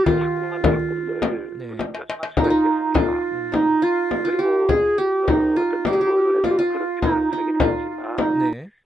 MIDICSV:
0, 0, Header, 1, 5, 480
1, 0, Start_track
1, 0, Tempo, 580833
1, 47, Time_signature, 4, 2, 24, 8
1, 7048, End_track
2, 0, Start_track
2, 0, Title_t, "Clarinet"
2, 0, Program_c, 0, 71
2, 33, Note_on_c, 0, 65, 84
2, 1719, Note_off_c, 0, 65, 0
2, 1976, Note_on_c, 0, 63, 81
2, 2462, Note_on_c, 0, 65, 88
2, 2474, Note_off_c, 0, 63, 0
2, 2938, Note_on_c, 0, 63, 94
2, 2951, Note_off_c, 0, 65, 0
2, 3176, Note_on_c, 0, 65, 104
2, 3188, Note_off_c, 0, 63, 0
2, 3644, Note_off_c, 0, 65, 0
2, 3649, Note_on_c, 0, 67, 83
2, 3894, Note_on_c, 0, 68, 93
2, 3906, Note_off_c, 0, 67, 0
2, 4126, Note_on_c, 0, 67, 83
2, 4138, Note_off_c, 0, 68, 0
2, 4374, Note_on_c, 0, 63, 85
2, 4386, Note_off_c, 0, 67, 0
2, 4606, Note_on_c, 0, 65, 83
2, 4618, Note_off_c, 0, 63, 0
2, 4847, Note_on_c, 0, 67, 95
2, 4859, Note_off_c, 0, 65, 0
2, 5327, Note_on_c, 0, 65, 80
2, 5340, Note_off_c, 0, 67, 0
2, 5375, Note_on_c, 0, 67, 74
2, 5388, Note_off_c, 0, 65, 0
2, 5437, Note_on_c, 0, 65, 87
2, 5449, Note_off_c, 0, 67, 0
2, 5791, Note_off_c, 0, 65, 0
2, 5796, Note_on_c, 0, 63, 85
2, 6024, Note_off_c, 0, 63, 0
2, 6043, Note_on_c, 0, 63, 74
2, 6282, Note_on_c, 0, 65, 84
2, 6295, Note_off_c, 0, 63, 0
2, 6524, Note_off_c, 0, 65, 0
2, 6533, Note_on_c, 0, 65, 71
2, 6766, Note_on_c, 0, 63, 83
2, 6778, Note_off_c, 0, 65, 0
2, 7005, Note_off_c, 0, 63, 0
2, 7048, End_track
3, 0, Start_track
3, 0, Title_t, "Qanun"
3, 0, Program_c, 1, 107
3, 0, Note_on_c, 1, 67, 55
3, 53, Note_on_c, 1, 65, 71
3, 1032, Note_off_c, 1, 67, 0
3, 1696, Note_off_c, 1, 65, 0
3, 1962, Note_on_c, 1, 63, 68
3, 2018, Note_on_c, 1, 65, 65
3, 2065, Note_off_c, 1, 63, 0
3, 2069, Note_on_c, 1, 63, 72
3, 2429, Note_off_c, 1, 65, 0
3, 2433, Note_on_c, 1, 65, 74
3, 2907, Note_off_c, 1, 63, 0
3, 2910, Note_on_c, 1, 63, 57
3, 3155, Note_off_c, 1, 65, 0
3, 3158, Note_on_c, 1, 65, 81
3, 3507, Note_off_c, 1, 65, 0
3, 3510, Note_on_c, 1, 65, 75
3, 3626, Note_on_c, 1, 67, 75
3, 3877, Note_on_c, 1, 68, 86
3, 3927, Note_off_c, 1, 67, 0
3, 4104, Note_off_c, 1, 63, 0
3, 4116, Note_on_c, 1, 67, 81
3, 4166, Note_off_c, 1, 68, 0
3, 4360, Note_on_c, 1, 63, 66
3, 4594, Note_off_c, 1, 65, 0
3, 4598, Note_on_c, 1, 65, 72
3, 4843, Note_off_c, 1, 67, 0
3, 4847, Note_on_c, 1, 67, 73
3, 4901, Note_on_c, 1, 68, 63
3, 4950, Note_off_c, 1, 67, 0
3, 4966, Note_on_c, 1, 67, 66
3, 5015, Note_off_c, 1, 68, 0
3, 5321, Note_off_c, 1, 65, 0
3, 5325, Note_on_c, 1, 65, 72
3, 5440, Note_off_c, 1, 65, 0
3, 5443, Note_on_c, 1, 65, 84
3, 5553, Note_off_c, 1, 63, 0
3, 5810, Note_on_c, 1, 63, 66
3, 6014, Note_off_c, 1, 67, 0
3, 6051, Note_off_c, 1, 63, 0
3, 6055, Note_on_c, 1, 63, 68
3, 6286, Note_off_c, 1, 65, 0
3, 6289, Note_on_c, 1, 65, 66
3, 6754, Note_off_c, 1, 63, 0
3, 6757, Note_on_c, 1, 63, 52
3, 7048, Note_off_c, 1, 63, 0
3, 7048, Note_off_c, 1, 65, 0
3, 7048, End_track
4, 0, Start_track
4, 0, Title_t, "Darbuka"
4, 53, Note_on_c, 9, 64, 99
4, 135, Note_off_c, 9, 64, 0
4, 178, Note_on_c, 9, 62, 31
4, 261, Note_off_c, 9, 62, 0
4, 301, Note_on_c, 9, 62, 24
4, 384, Note_off_c, 9, 62, 0
4, 533, Note_on_c, 9, 64, 88
4, 616, Note_off_c, 9, 64, 0
4, 656, Note_on_c, 9, 62, 27
4, 739, Note_off_c, 9, 62, 0
4, 1015, Note_on_c, 9, 63, 64
4, 1098, Note_off_c, 9, 63, 0
4, 1493, Note_on_c, 9, 63, 49
4, 1576, Note_off_c, 9, 63, 0
4, 1608, Note_on_c, 9, 62, 64
4, 1691, Note_off_c, 9, 62, 0
4, 1732, Note_on_c, 9, 63, 77
4, 1815, Note_off_c, 9, 63, 0
4, 1843, Note_on_c, 9, 62, 86
4, 1926, Note_off_c, 9, 62, 0
4, 7048, End_track
5, 0, Start_track
5, 0, Title_t, "Frame drum"
5, 52, Note_on_c, 9, 64, 79
5, 135, Note_off_c, 9, 64, 0
5, 528, Note_on_c, 9, 64, 94
5, 610, Note_off_c, 9, 64, 0
5, 1008, Note_on_c, 9, 64, 78
5, 1091, Note_off_c, 9, 64, 0
5, 1482, Note_on_c, 9, 64, 65
5, 1564, Note_off_c, 9, 64, 0
5, 1957, Note_on_c, 9, 64, 97
5, 2040, Note_off_c, 9, 64, 0
5, 2438, Note_on_c, 9, 64, 97
5, 2520, Note_off_c, 9, 64, 0
5, 2923, Note_on_c, 9, 64, 82
5, 3005, Note_off_c, 9, 64, 0
5, 3398, Note_on_c, 9, 64, 67
5, 3480, Note_off_c, 9, 64, 0
5, 3874, Note_on_c, 9, 64, 81
5, 3957, Note_off_c, 9, 64, 0
5, 4361, Note_on_c, 9, 64, 90
5, 4444, Note_off_c, 9, 64, 0
5, 4835, Note_on_c, 9, 64, 82
5, 4917, Note_off_c, 9, 64, 0
5, 5321, Note_on_c, 9, 64, 69
5, 5404, Note_off_c, 9, 64, 0
5, 5805, Note_on_c, 9, 64, 86
5, 5888, Note_off_c, 9, 64, 0
5, 6280, Note_on_c, 9, 64, 100
5, 6362, Note_off_c, 9, 64, 0
5, 6764, Note_on_c, 9, 64, 78
5, 6846, Note_off_c, 9, 64, 0
5, 7048, End_track
0, 0, End_of_file